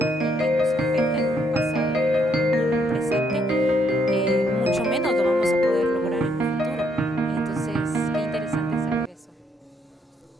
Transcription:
0.01 D#3 D#5
0.20 A#3 D5
0.39 C5 D#5
0.59 D#5
0.79 D#3 C5
0.98 A#3 D5
1.17 A#3 C5
1.37 D#3
1.56 D#3 D#5
1.75 A#3 D5
1.95 C5 D#5
2.14 D#5
2.34 D#3 C5
2.53 A#3 A#4
2.72 A#3
2.92 D#3
3.11 C3 D#5
3.30 G3 D5
3.49 D#4 C5
3.69 D#4
3.88 C3 C5
4.08 G3 D5
4.27 G3 C5
4.46 C3
4.66 F3 D#5
4.85 C4 D5
5.04 F4 C5
5.24 F4
5.43 F3 C5
5.63 C4 A#4
5.82 C4
6.01 F3
6.21 D#3
6.40 A#3
6.59 D#5
6.79 D#5
6.98 D#3
7.17 A#3
7.37 A#3
7.56 D#3
7.75 D#3
7.95 A#3
8.14 D#5
8.34 D#5
8.53 D#3
8.72 A#3
8.92 A#3

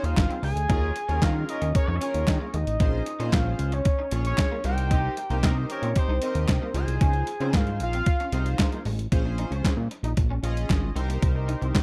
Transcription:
Already playing: D#4 F4 G#4 C5
0.03 D#2 F5, closed hi-hat
0.16 G#1, muted clean electric guitar stroke, kick, snare, clap, closed hi-hat
0.30 C4, closed hi-hat
0.42 C#2 D#4 G#5, open hi-hat
0.56 D2, closed hi-hat
0.69 D#2 C#4 D#4 F4 G#4 A#4, kick, closed hi-hat
0.96 muted clean electric guitar stroke, closed hi-hat
1.09 D#2 C#4 F4 G#4 A#4, closed hi-hat
1.22 D#3 A#3 C#4 F4 A#4 F5, kick, snare, clap, closed hi-hat
1.35 muted clean electric guitar stroke
1.49 C#4 F4 A#4 D#5, closed hi-hat
1.62 D#2 C#4, closed hi-hat
1.75 G#4 A#4 C#5, muted clean electric guitar stroke, kick, closed hi-hat
1.88 F2 D#4
2.01 C#4 F4 G#4 A#4, closed hi-hat
2.14 D#2, closed hi-hat
2.27 D#3, muted clean electric guitar stroke, kick, snare, clap, closed hi-hat
2.40 A#3
2.54 D#2 G#3 D#5, closed hi-hat
2.67 A1, closed hi-hat
2.80 A#1 A#3 C#4 F4 G#4 C5, kick, closed hi-hat
3.06 muted clean electric guitar stroke, closed hi-hat
3.19 A#2 C#4 F4 G#4 C5, closed hi-hat
3.33 A#1 A#3 F5, kick, snare, clap, closed hi-hat
3.46 muted clean electric guitar stroke
3.59 C#2, closed hi-hat
3.72 C#4 C#5, closed hi-hat
3.85 muted clean electric guitar stroke, kick, closed hi-hat
3.99 D#4
4.11 A#1 C#4 F4 G#4 C#5, closed hi-hat
4.25 C#5, closed hi-hat
4.38 muted clean electric guitar stroke, kick, snare, clap, closed hi-hat
4.52 A#3
4.64 C2 G3 D#4 G4 A#4 C5 G5, closed hi-hat
4.78 closed hi-hat
4.91 C4 D#4 G4, kick, closed hi-hat
5.17 muted clean electric guitar stroke, closed hi-hat
5.30 C2 A#3 C4 D#4 G4 A#4 C5, closed hi-hat
5.43 C3 A#3 D#4 G4 A#4 D#5, kick, snare, clap, closed hi-hat
5.57 muted clean electric guitar stroke
5.70 D#4 G4 A#4 C#5, closed hi-hat
5.82 A#2 C4, closed hi-hat
5.96 D#4 G4 C5, muted clean electric guitar stroke, kick, closed hi-hat
6.08 C2 D#4
6.22 C4 D#4 G4 A#4 D#5, closed hi-hat
6.35 D#2, closed hi-hat
6.48 C3, muted clean electric guitar stroke, kick, snare, clap, closed hi-hat
6.62 A#3
6.74 C#2 G#3 D#4 F4 G#4 C5 G#5, closed hi-hat
6.88 C2, closed hi-hat
7.01 C#2 C#4, kick, closed hi-hat
7.13 closed hi-hat
7.27 muted clean electric guitar stroke, closed hi-hat
7.40 C#3 C4 D#4 F4 G#4 C5, closed hi-hat
7.53 G#2 A#3 F5, kick, snare, clap, closed hi-hat
7.67 muted clean electric guitar stroke, closed hi-hat
7.80 A#1 F5, closed hi-hat
7.93 C4, closed hi-hat
8.06 muted clean electric guitar stroke, kick, closed hi-hat
8.20 C#4, closed hi-hat
8.32 C2 C4 D#4 F4 G#4 C5, closed hi-hat
8.46 closed hi-hat
8.59 muted clean electric guitar stroke, kick, snare, clap, closed hi-hat
8.72 A#3, closed hi-hat
8.85 A1 G#3, open hi-hat
8.99 closed hi-hat
9.12 A#1 C#4 F4 G#4 C5, kick, closed hi-hat
9.25 muted clean electric guitar stroke
9.38 D#4, closed hi-hat
9.51 C#2 C#4, closed hi-hat
9.64 A#2 C#4, kick, snare, clap, closed hi-hat
9.77 A#2
9.91 muted clean electric guitar stroke, closed hi-hat
10.03 A#1 D#4, closed hi-hat
10.17 A#1, muted clean electric guitar stroke, kick, closed hi-hat
10.30 C#4
10.43 A#1 C#4 F4 G#4 D#5, closed hi-hat
10.57 closed hi-hat
10.70 G#1, muted clean electric guitar stroke, kick, snare, clap, closed hi-hat
10.95 C2 C4 D#4 G4 A#4 C5, closed hi-hat
11.09 A#3, closed hi-hat
11.22 C2, kick, closed hi-hat
11.35 muted clean electric guitar stroke
11.48 D#4, closed hi-hat
11.62 C2 C4, closed hi-hat
11.75 C3 C4, kick, snare, clap, closed hi-hat

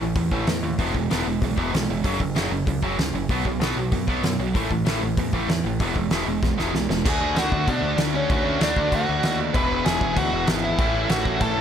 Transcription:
0.00 A1 A2 E3
0.16 E2 A2 E3, kick, open hi-hat
0.31 A1 A2 E3 A3, kick
0.47 E2 A2 E3, snare, open hi-hat
0.62 D#2 A2 E3
0.78 E1 E2 B2 E3 G#3 B3, kick, open hi-hat
0.94 E1 E2 B2 E3 G#3, kick
1.10 E1 E2 B2 E3 G#3 B3, snare, open hi-hat
1.26 E1 E2 B2 E3 G#3
1.41 B1 E2 B2 E3 G#3, kick, open hi-hat
1.56 E1 E2 B2 E3 G#3 B3, kick
1.72 B1 E2 B2 E3 G#3, snare, open hi-hat
1.88 F1 E2 B2 E3 G#3
2.04 F#1 F#2 C#3 F#3, kick, open hi-hat
2.20 F#1 F#2 C#3, kick
2.35 F#1 F#2 C#3 F#3, snare, open hi-hat
2.51 F#1 F#2 C#3
2.67 C#2 F#2 C#3, kick, open hi-hat
2.83 F#1 F#2 C#3 F#3, kick
2.98 C#2 F#2 C#3, snare, open hi-hat
3.13 F#1 F#2 C#3
3.29 B1 B2 F#3 B3, kick, open hi-hat
3.45 B1 B2 F#3, kick
3.59 B1 B2, snare, open hi-hat
3.64 F#3 B3
3.76 B1 B2 F#3
3.92 F#2 B2 F#3, kick, open hi-hat
4.08 B1 B2 F#3 B3, kick
4.23 F#2 B2 F#3, snare, open hi-hat
4.38 B1 B2 F#3
4.55 A1 A2 E3 A3, kick, open hi-hat
4.71 A1 A2 E3, kick
4.86 A1 A2 E3 A3, snare, open hi-hat
5.02 A1 A2 E3
5.17 E2 A2 E3, kick, open hi-hat
5.33 A1 A2 E3 A3, kick
5.49 E2 A2 E3, snare, open hi-hat
5.64 A1 A2 E3
5.79 E1 E2 B2 E3 G#3 B3, kick, open hi-hat
5.95 E1 E2 B2 E3 G#3, kick
6.09 E1 E2 B2 E3 G#3 B3, snare, open hi-hat
6.27 E1 E2 B2 E3 G#3
6.43 B1 E2 B2 E3 G#3, kick, snare
6.57 E1 E2 B2 E3 G#3 B3, snare
6.73 B1 E2 B2 E3 G#3, snare
6.89 E1 E2 B2 E3 G#3, snare
7.05 D2 D3 A3 D4 F#4 G#4, kick, crash
7.09 G#5
7.21 D2
7.35 D2 F#4 F#5, snare, crash
7.52 D2, kick
7.68 B2 D4 D5, kick, crash
7.82 D2
7.97 D2, snare, crash
8.14 C#4 C#5
8.29 D2 D3 A3 D4 F#4, kick, crash
8.45 D2
8.61 D2 D4 D5, snare, crash
8.76 D2, kick
8.92 D2 F#4 F#5, kick, crash
9.09 D2
9.23 D#2, snare, crash
9.53 E1 E2 B2 E3 G#3 B3 E4 B4 B5, kick, crash
9.71 E1
9.85 E1 G#4 G#5, snare, crash
10.01 E1, kick
10.16 D2 F#4 F#5, kick, crash
10.32 E1
10.47 G#1, snare, crash
10.64 E4 E5
10.78 A1 A2 E3 A3 C#4 E4, kick, crash
10.93 A1
11.09 A1 F#4 F#5, snare, crash
11.25 A1, kick
11.41 A1 A4 A5, kick, crash
11.56 A1

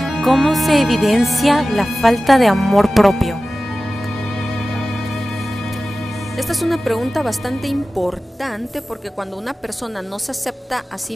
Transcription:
Already playing: C#4 E5
0.09 D#2 D#4 G#5
0.59 G#5
1.11 D#2 B3 F#5
1.66 G#5
2.25 D#2 A#3 G5
2.87 G5
3.45 G#2 B3 D#4 D#5

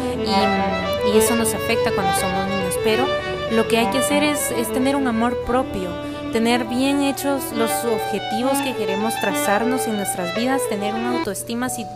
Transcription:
0.00 B3
0.15 A3
0.29 G3
0.42 E5
0.59 G3
0.71 E5
0.85 D5
1.00 B4
1.12 A3
1.29 C#5
1.42 A3
1.58 C#5
1.74 B4
1.88 A4
2.02 G4
2.20 C#5
2.34 G4
2.48 C#5
2.62 B4
2.78 A4
2.91 F#4
3.05 D5
3.21 F#4
3.36 D5
3.50 C#5
3.66 A4
3.81 G3
3.94 D5
4.11 G3
4.26 D5
4.40 C#5
4.54 E4
4.67 A3
4.83 C#5
4.98 A3
5.15 C#5
5.29 B4
5.46 G4
5.59 D4
6.51 E4
6.68 G4
6.84 F#4
7.01 G4
7.17 F#4
7.35 E4
7.53 D4
7.70 G5
7.85 A4
7.99 G5
8.17 F#5
8.30 G5
8.43 C#4
8.60 A5
8.73 A4
8.88 A5
9.03 G5
9.16 A5
9.31 D4
9.45 G5
9.60 A4
9.76 G5
9.91 F#5
10.06 G5
10.20 E5
10.36 C#5
10.49 B4
10.65 A4
10.80 G4
10.96 F#4
11.11 E4

